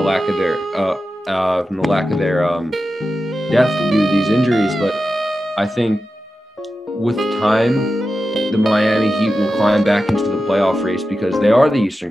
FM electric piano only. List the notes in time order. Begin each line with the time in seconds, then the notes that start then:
1.82 D#3 A#3 C#4 G#4
2.11 D#3 A#3 C#4 G#4
3.00 D#3 G#3 C4 G4
3.49 D#3 G#3 C4 G4
3.78 D#3 G#3 C4 F4
4.08 D#3 G#3 B3 G4
4.16 C4
4.68 D#3 G#3 C4 G#4
6.57 F4 C#5
6.87 C#4 A#4
7.06 C4 G#4
7.16 G#3 C4 D#4 G4 C5
7.76 G#3 C4 D#4 G4 A#4
8.35 G#3 C4 D#4 G4 C5
8.95 G#3 C4 D#4 G4 A#4
9.54 A#3 C#4 D#4 G#4 C#5
10.14 A#3 C#4 D#4 G#4 C#5
10.73 A#3 C#4 D#4 G#4 C#5
11.32 A#3 C#4 D#4 G#4 C5 C6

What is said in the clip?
lack of their uh, uh from the lack of their um depth due to these injuries. But I think with time, the Miami Heat will climb back into the playoff race because they are the Eastern